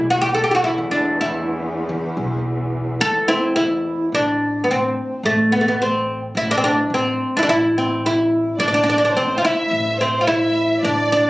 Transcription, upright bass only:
0, 0, Header, 1, 2, 480
1, 0, Start_track
1, 0, Tempo, 559180
1, 1620, Time_signature, 4, 2, 24, 8
1, 9692, End_track
2, 0, Start_track
2, 0, Title_t, "Upright bass"
2, 0, Program_c, 0, 32
2, 0, Note_on_c, 0, 35, 88
2, 631, Note_off_c, 0, 35, 0
2, 668, Note_on_c, 0, 40, 96
2, 1589, Note_off_c, 0, 40, 0
2, 1622, Note_on_c, 0, 40, 94
2, 1838, Note_off_c, 0, 40, 0
2, 1861, Note_on_c, 0, 35, 88
2, 2545, Note_off_c, 0, 35, 0
2, 2578, Note_on_c, 0, 40, 94
2, 3503, Note_off_c, 0, 40, 0
2, 3538, Note_on_c, 0, 33, 83
2, 3983, Note_off_c, 0, 33, 0
2, 4014, Note_on_c, 0, 33, 76
2, 4233, Note_off_c, 0, 33, 0
2, 4492, Note_on_c, 0, 33, 96
2, 5421, Note_off_c, 0, 33, 0
2, 5449, Note_on_c, 0, 33, 91
2, 5900, Note_off_c, 0, 33, 0
2, 5922, Note_on_c, 0, 33, 85
2, 6147, Note_off_c, 0, 33, 0
2, 6415, Note_on_c, 0, 33, 105
2, 7343, Note_off_c, 0, 33, 0
2, 7369, Note_on_c, 0, 33, 94
2, 7820, Note_off_c, 0, 33, 0
2, 7848, Note_on_c, 0, 33, 91
2, 8071, Note_off_c, 0, 33, 0
2, 8335, Note_on_c, 0, 33, 105
2, 9264, Note_off_c, 0, 33, 0
2, 9294, Note_on_c, 0, 33, 96
2, 9692, Note_off_c, 0, 33, 0
2, 9692, End_track
0, 0, End_of_file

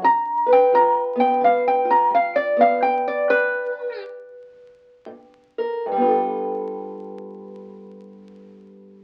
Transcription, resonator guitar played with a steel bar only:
0, 0, Header, 1, 2, 480
1, 0, Start_track
1, 0, Tempo, 693642
1, 22, Time_signature, 4, 2, 24, 8
1, 1462, Tempo, 730816
1, 2902, Tempo, 782269
1, 3862, Tempo, 808625
1, 5742, End_track
2, 0, Start_track
2, 0, Title_t, "Resonator guitar played with a steel bar"
2, 0, Program_c, 0, 25
2, 31, Note_on_c, 0, 82, 112
2, 334, Note_off_c, 0, 82, 0
2, 364, Note_on_c, 0, 79, 97
2, 506, Note_off_c, 0, 79, 0
2, 517, Note_on_c, 0, 82, 93
2, 662, Note_off_c, 0, 82, 0
2, 830, Note_on_c, 0, 79, 86
2, 979, Note_off_c, 0, 79, 0
2, 999, Note_on_c, 0, 77, 91
2, 1145, Note_off_c, 0, 77, 0
2, 1160, Note_on_c, 0, 79, 89
2, 1307, Note_off_c, 0, 79, 0
2, 1318, Note_on_c, 0, 82, 92
2, 1467, Note_off_c, 0, 82, 0
2, 1483, Note_on_c, 0, 77, 85
2, 1622, Note_on_c, 0, 74, 91
2, 1624, Note_off_c, 0, 77, 0
2, 1772, Note_off_c, 0, 74, 0
2, 1787, Note_on_c, 0, 77, 88
2, 1930, Note_on_c, 0, 79, 91
2, 1934, Note_off_c, 0, 77, 0
2, 2085, Note_off_c, 0, 79, 0
2, 2095, Note_on_c, 0, 74, 81
2, 2242, Note_on_c, 0, 71, 106
2, 2248, Note_off_c, 0, 74, 0
2, 2718, Note_off_c, 0, 71, 0
2, 5742, End_track
0, 0, End_of_file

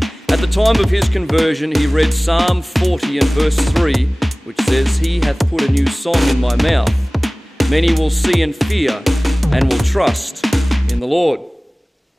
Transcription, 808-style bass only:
0, 0, Header, 1, 2, 480
1, 0, Start_track
1, 0, Tempo, 365854
1, 1334, Time_signature, 4, 2, 24, 8
1, 14437, End_track
2, 0, Start_track
2, 0, Title_t, "808-style bass"
2, 0, Program_c, 0, 38
2, 375, Note_on_c, 0, 34, 101
2, 1080, Note_off_c, 0, 34, 0
2, 1095, Note_on_c, 0, 36, 85
2, 1316, Note_off_c, 0, 36, 0
2, 1338, Note_on_c, 0, 36, 101
2, 1557, Note_off_c, 0, 36, 0
2, 2296, Note_on_c, 0, 36, 103
2, 2774, Note_on_c, 0, 34, 88
2, 2794, Note_off_c, 0, 36, 0
2, 3121, Note_off_c, 0, 34, 0
2, 3617, Note_on_c, 0, 38, 104
2, 3837, Note_off_c, 0, 38, 0
2, 4213, Note_on_c, 0, 34, 103
2, 4932, Note_on_c, 0, 36, 97
2, 4952, Note_off_c, 0, 34, 0
2, 5154, Note_off_c, 0, 36, 0
2, 5173, Note_on_c, 0, 36, 101
2, 5395, Note_off_c, 0, 36, 0
2, 6130, Note_on_c, 0, 36, 102
2, 6611, Note_on_c, 0, 34, 87
2, 6631, Note_off_c, 0, 36, 0
2, 6960, Note_off_c, 0, 34, 0
2, 7455, Note_on_c, 0, 38, 105
2, 7677, Note_off_c, 0, 38, 0
2, 8055, Note_on_c, 0, 34, 103
2, 8760, Note_off_c, 0, 34, 0
2, 8771, Note_on_c, 0, 36, 90
2, 8994, Note_off_c, 0, 36, 0
2, 9010, Note_on_c, 0, 36, 100
2, 9234, Note_off_c, 0, 36, 0
2, 9972, Note_on_c, 0, 36, 103
2, 10455, Note_on_c, 0, 34, 92
2, 10475, Note_off_c, 0, 36, 0
2, 10801, Note_off_c, 0, 34, 0
2, 11297, Note_on_c, 0, 38, 104
2, 11517, Note_off_c, 0, 38, 0
2, 11896, Note_on_c, 0, 34, 97
2, 12612, Note_on_c, 0, 36, 96
2, 12632, Note_off_c, 0, 34, 0
2, 12834, Note_off_c, 0, 36, 0
2, 12852, Note_on_c, 0, 36, 101
2, 13074, Note_off_c, 0, 36, 0
2, 13813, Note_on_c, 0, 36, 100
2, 14291, Note_on_c, 0, 34, 90
2, 14310, Note_off_c, 0, 36, 0
2, 14437, Note_off_c, 0, 34, 0
2, 14437, End_track
0, 0, End_of_file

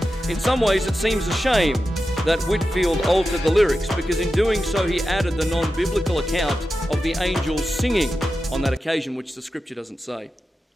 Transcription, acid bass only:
0, 0, Header, 1, 2, 480
1, 0, Start_track
1, 0, Key_signature, 1, "minor"
1, 0, Tempo, 431655
1, 23, Time_signature, 4, 2, 24, 8
1, 9752, End_track
2, 0, Start_track
2, 0, Title_t, "Acid bass"
2, 0, Program_c, 0, 38
2, 24, Note_on_c, 0, 59, 88
2, 67, Note_off_c, 0, 59, 0
2, 264, Note_on_c, 0, 52, 78
2, 384, Note_on_c, 0, 59, 77
2, 401, Note_off_c, 0, 52, 0
2, 427, Note_off_c, 0, 59, 0
2, 624, Note_on_c, 0, 52, 78
2, 744, Note_on_c, 0, 59, 79
2, 761, Note_off_c, 0, 52, 0
2, 787, Note_off_c, 0, 59, 0
2, 984, Note_on_c, 0, 52, 81
2, 1104, Note_on_c, 0, 59, 75
2, 1120, Note_off_c, 0, 52, 0
2, 1147, Note_off_c, 0, 59, 0
2, 1344, Note_on_c, 0, 52, 78
2, 1464, Note_on_c, 0, 59, 85
2, 1481, Note_off_c, 0, 52, 0
2, 1507, Note_off_c, 0, 59, 0
2, 1704, Note_on_c, 0, 52, 75
2, 1824, Note_on_c, 0, 59, 77
2, 1841, Note_off_c, 0, 52, 0
2, 1867, Note_off_c, 0, 59, 0
2, 2064, Note_on_c, 0, 52, 80
2, 2184, Note_on_c, 0, 59, 77
2, 2201, Note_off_c, 0, 52, 0
2, 2227, Note_off_c, 0, 59, 0
2, 2424, Note_on_c, 0, 52, 81
2, 2544, Note_on_c, 0, 59, 80
2, 2561, Note_off_c, 0, 52, 0
2, 2587, Note_off_c, 0, 59, 0
2, 2784, Note_on_c, 0, 52, 80
2, 2904, Note_on_c, 0, 59, 85
2, 2921, Note_off_c, 0, 52, 0
2, 2947, Note_off_c, 0, 59, 0
2, 3144, Note_on_c, 0, 52, 78
2, 3170, Note_off_c, 0, 52, 0
2, 3264, Note_on_c, 0, 52, 76
2, 3307, Note_off_c, 0, 52, 0
2, 3504, Note_on_c, 0, 64, 108
2, 3530, Note_off_c, 0, 64, 0
2, 3624, Note_on_c, 0, 64, 77
2, 3689, Note_off_c, 0, 64, 0
2, 3984, Note_on_c, 0, 52, 80
2, 4027, Note_off_c, 0, 52, 0
2, 4104, Note_on_c, 0, 64, 75
2, 4168, Note_off_c, 0, 64, 0
2, 4344, Note_on_c, 0, 52, 83
2, 4387, Note_off_c, 0, 52, 0
2, 4463, Note_on_c, 0, 64, 79
2, 4528, Note_off_c, 0, 64, 0
2, 4703, Note_on_c, 0, 52, 77
2, 4746, Note_off_c, 0, 52, 0
2, 4823, Note_on_c, 0, 64, 84
2, 4888, Note_off_c, 0, 64, 0
2, 5063, Note_on_c, 0, 52, 77
2, 5106, Note_off_c, 0, 52, 0
2, 5183, Note_on_c, 0, 64, 76
2, 5248, Note_off_c, 0, 64, 0
2, 5423, Note_on_c, 0, 52, 82
2, 5466, Note_off_c, 0, 52, 0
2, 5543, Note_on_c, 0, 64, 79
2, 5608, Note_off_c, 0, 64, 0
2, 5783, Note_on_c, 0, 52, 87
2, 5826, Note_off_c, 0, 52, 0
2, 5903, Note_on_c, 0, 64, 80
2, 5968, Note_off_c, 0, 64, 0
2, 6143, Note_on_c, 0, 52, 79
2, 6186, Note_off_c, 0, 52, 0
2, 6263, Note_on_c, 0, 64, 84
2, 6328, Note_off_c, 0, 64, 0
2, 6503, Note_on_c, 0, 52, 80
2, 6546, Note_off_c, 0, 52, 0
2, 6623, Note_on_c, 0, 64, 81
2, 6688, Note_off_c, 0, 64, 0
2, 6863, Note_on_c, 0, 52, 78
2, 6907, Note_off_c, 0, 52, 0
2, 6983, Note_on_c, 0, 64, 78
2, 7048, Note_off_c, 0, 64, 0
2, 7223, Note_on_c, 0, 52, 83
2, 7267, Note_off_c, 0, 52, 0
2, 7343, Note_on_c, 0, 64, 82
2, 7408, Note_off_c, 0, 64, 0
2, 7583, Note_on_c, 0, 52, 75
2, 7626, Note_off_c, 0, 52, 0
2, 7703, Note_on_c, 0, 64, 88
2, 7768, Note_off_c, 0, 64, 0
2, 7943, Note_on_c, 0, 52, 80
2, 7987, Note_off_c, 0, 52, 0
2, 8063, Note_on_c, 0, 64, 76
2, 8128, Note_off_c, 0, 64, 0
2, 8304, Note_on_c, 0, 52, 78
2, 8347, Note_off_c, 0, 52, 0
2, 8424, Note_on_c, 0, 64, 77
2, 8488, Note_off_c, 0, 64, 0
2, 8663, Note_on_c, 0, 52, 84
2, 8706, Note_off_c, 0, 52, 0
2, 8783, Note_on_c, 0, 64, 78
2, 8848, Note_off_c, 0, 64, 0
2, 9023, Note_on_c, 0, 52, 77
2, 9067, Note_off_c, 0, 52, 0
2, 9143, Note_on_c, 0, 64, 83
2, 9208, Note_off_c, 0, 64, 0
2, 9383, Note_on_c, 0, 52, 76
2, 9427, Note_off_c, 0, 52, 0
2, 9503, Note_on_c, 0, 64, 78
2, 9568, Note_off_c, 0, 64, 0
2, 9752, End_track
0, 0, End_of_file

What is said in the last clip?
In some ways, it seems a shame that Whitefield altered the lyrics because in doing so, he added the non biblical account of the angels singing on that occasion, which the scripture doesn't say.